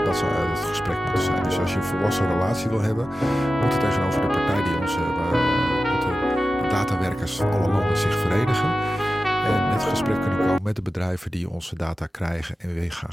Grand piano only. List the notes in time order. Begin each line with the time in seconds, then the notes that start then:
Already playing: G#1 G#2 B3 D#4 G#4
1.13 F#1 F#2 A#3 C#4 F#4
1.52 A#3 C#4 E4
1.60 F#4
2.04 A#3 C#4 F#4
3.21 C#2 C#3 B3 C#4 E4
3.61 B3 C#4 F#4
4.13 B3 C#4 D#4
5.30 B1 B2 B3 C#4 D#4
5.70 B3 C#4 F#4
6.22 B3 C#4 F#4
7.39 G#1 G#2 B3 D#4 G#4
7.78 B3 D#4 G#4
8.31 B3 D#4 B4
9.48 F#1 F#2 A#3 C#4 F#4
9.86 A#3 C#4 E4
10.39 A#3 C#4 F#4